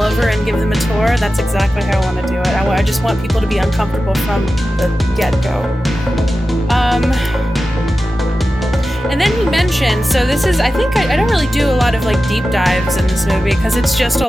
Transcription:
Already playing: A1 C5
0.11 B3 E4 A4 C5, closed hi-hat
0.22 kick, closed hi-hat, low woodblock
0.32 B4, closed hi-hat
0.53 B3 E4 A4 C5, low woodblock
0.75 A1 A4, snare, closed hi-hat
0.96 B3 E4 A4 C5
1.07 kick, closed hi-hat
1.17 closed hi-hat
1.38 E4 G4 A4 B4 C5, closed hi-hat
1.60 B1 A4, kick, closed hi-hat
1.81 B3 E4 A4 C5, closed hi-hat
1.92 kick, closed hi-hat, low woodblock
2.02 B4, closed hi-hat
2.23 B3 E4 A4 C5, low woodblock
2.45 B1, snare, closed hi-hat
2.66 B3 E4 A4 C5, low woodblock
2.78 kick, closed hi-hat
2.87 A4, closed hi-hat
3.08 E4 A4 B4 C5, closed hi-hat
3.30 A1 G4, kick, closed hi-hat
3.51 B3 E4 A4 C5, closed hi-hat
3.63 kick, closed hi-hat, low woodblock
3.72 A4, closed hi-hat
3.94 B3 E4 A4 C5, low woodblock
4.15 A1 B4, snare, closed hi-hat
4.36 B3 E4 A4 C5
4.48 kick, closed hi-hat
4.57 C5, closed hi-hat
4.79 E4 A4 B4 C5, closed hi-hat
5.00 B1 B4, kick, closed hi-hat
5.21 B3 E4 A4 C5, closed hi-hat
5.33 kick, closed hi-hat, low woodblock
5.43 A4, closed hi-hat
5.64 B3 E4 A4 C5, low woodblock
5.85 A1 B4, snare, closed hi-hat
6.07 B3 E4 A4 C5, low woodblock
6.18 B3 E4 A4 C5, kick, closed hi-hat
6.28 closed hi-hat
6.49 B3 E4 A4 C5, closed hi-hat
6.70 A1 C5, kick, closed hi-hat
6.92 B3 E4 A4 B4 C5, closed hi-hat
7.03 kick, closed hi-hat, low woodblock
7.13 closed hi-hat
7.34 B3 E4 A4 C5, low woodblock
7.56 A1 A4, snare, closed hi-hat
7.77 B3 E4 A4 C5
7.88 kick, closed hi-hat
7.98 G4, closed hi-hat
8.19 E4 A4 B4 C5, closed hi-hat
8.41 B1 A4, kick, closed hi-hat
8.62 B3 E4 A4 C5, closed hi-hat
8.73 kick, closed hi-hat, low woodblock
8.83 B4, closed hi-hat
9.04 B3 E4 A4 C5, low woodblock
9.26 B1, snare, closed hi-hat
9.47 B3 E4 A4 C5, low woodblock
9.58 kick, closed hi-hat
9.68 D5, closed hi-hat
9.89 E4 A4 B4 C5, closed hi-hat
10.11 A1 C5, kick, closed hi-hat
10.32 B3 E4 A4 C5, closed hi-hat
10.44 kick, closed hi-hat, low woodblock
10.53 B4, closed hi-hat
10.75 B3 E4 A4 C5, low woodblock
10.96 A1, snare, closed hi-hat
11.17 B3 E4 A4 C5
11.29 kick, closed hi-hat
11.38 closed hi-hat
11.60 C4 E4 A4 C5, closed hi-hat
11.81 B1, kick, closed hi-hat
12.02 B3 E4 A4 C5, closed hi-hat
12.14 kick, closed hi-hat, low woodblock
12.23 closed hi-hat
12.45 B3 E4 A4 C5, low woodblock
12.66 A1, snare, closed hi-hat
12.87 B3 E4 A4 C5, low woodblock
12.99 kick, closed hi-hat
13.09 closed hi-hat
13.30 E4 A4 B4 C5, kick, closed hi-hat
13.51 A1 C4 C5 B5, kick, closed hi-hat
13.72 B3 E4 A4 B4 C5, closed hi-hat
13.84 kick, closed hi-hat, low woodblock
13.94 A4, closed hi-hat
14.15 B3 E4 A4 C5, low woodblock

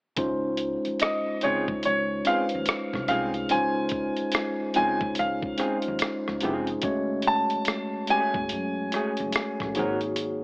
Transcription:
0.16 C#2 G#3 C#4 D#4 F4 C5, kick, closed hi-hat
0.57 closed hi-hat
0.85 muted upright bass stroke, closed hi-hat
1.00 D#5, muted clean electric guitar stroke, cross-stick, closed hi-hat
1.41 C#2 G#3 C4 C#4 D#4 F4 G#4 C#5, closed hi-hat
1.68 C#3, kick
1.83 C#2 C#5, closed hi-hat
2.25 G#3 C4 C#4 D#4 F4 G#4 B4 F5, cross-stick, closed hi-hat
2.34 C5
2.49 closed hi-hat
2.54 D#2
2.66 muted clean electric guitar stroke, cross-stick, closed hi-hat
2.94 C2, kick, cross-stick
3.08 C2 G#3 C4 C#4 D#4 F4 G#4 F5, closed hi-hat
3.34 closed hi-hat
3.49 G#3 C#4 D#4 F4 C5 G#5, closed hi-hat
3.54 C#2
3.89 kick, closed hi-hat
4.17 closed hi-hat
4.21 muted upright bass stroke
4.32 muted clean electric guitar stroke, cross-stick, closed hi-hat
4.74 G#3 C4 C#4 D#4 F4 C#5 G#5, closed hi-hat
4.78 C#2 G#4
5.01 C#3, kick
5.15 closed hi-hat
5.19 C#2 F5
5.42 kick
5.58 G#3 C4 C#4 D#4 F4 G#4 C5, cross-stick, closed hi-hat
5.82 closed hi-hat
5.88 D#2
5.99 cross-stick, closed hi-hat
6.03 muted clean electric guitar stroke
6.28 C#2, cross-stick
6.40 G#3 C4 C#4 D#4 F4 G#4, closed hi-hat
6.44 F1 G#4
6.67 closed hi-hat
6.82 F#1 G#3 A3 C#4 F#4 C#5, kick, closed hi-hat
7.22 closed hi-hat
7.27 A5
7.50 closed hi-hat
7.54 muted upright bass stroke
7.65 muted clean electric guitar stroke, cross-stick, closed hi-hat
8.07 A3 C#4 F#4 G#4 G#5, muted upright bass stroke, closed hi-hat
8.11 C#5
8.34 F#1, kick
8.49 F#2, closed hi-hat
8.92 G#3 A3 C#4 F#4 G#4 C#5, cross-stick, closed hi-hat
8.96 A3 G#4
9.17 F#1, closed hi-hat
9.32 cross-stick, closed hi-hat
9.37 muted clean electric guitar stroke
9.60 A1, kick, cross-stick
9.75 G#1 A#3 C#4 D#4 F#4 G#4 C5, closed hi-hat
9.79 F#4 A#4
9.83 C#5
10.01 closed hi-hat
10.16 closed hi-hat

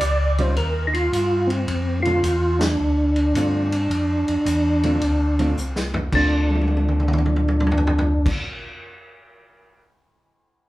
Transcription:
Already playing: D5
0.01 C#2, kick, hi-hat pedal, ride
0.38 D#3 G3 C#4 F4 C5, ride
0.56 D#2 A#4, kick, ride
0.87 D#4
0.94 F4, ride
1.12 G2, kick, hi-hat pedal, ride
1.47 C4, ride
1.68 F2, kick, ride
2.03 D3 F4, ride
2.07 A3 C4 F4
2.23 E2, kick, hi-hat pedal, ride
2.59 D4, snare, ride
2.79 D2
3.16 ride
3.34 G2 D3 A3 C4 F4, kick, hi-hat pedal, ride
3.72 ride
3.90 F2, kick, ride
4.28 F2, ride
4.46 E2, kick, hi-hat pedal, ride
4.83 D3 A3 C4 F4, ride
5.01 D2, kick, ride
5.39 D3 A3 C4 F4, ride
5.57 C2, hi-hat pedal
5.76 snare
5.94 floor tom
6.12 D2 D3 A3 C4 D4 F4, kick, crash
6.50 high tom
6.55 high tom
6.61 high tom
6.68 high tom
6.77 high tom
6.88 mid tom
7.00 mid tom
7.08 mid tom
7.13 mid tom
7.18 mid tom
7.26 mid tom
7.36 mid tom
7.48 mid tom
7.60 mid tom
7.67 mid tom
7.72 floor tom
7.78 floor tom
7.87 floor tom
7.99 floor tom
8.26 kick, crash

